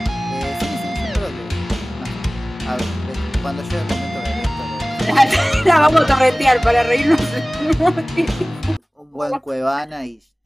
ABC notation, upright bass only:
X:1
M:4/4
L:1/8
Q:"Swing" 1/4=110
K:Bbmix
V:1 name="Upright bass" clef=bass
B,,, E,, F,, D,, E,, F,, D,, B,,, | B,,, D,, F,, D,, F,, A,, F,, D,, | E,, A,, B,, G,, A,, B,, G,, E,, | E,, G,, B,, G,, B,, _D, B,, G,, |]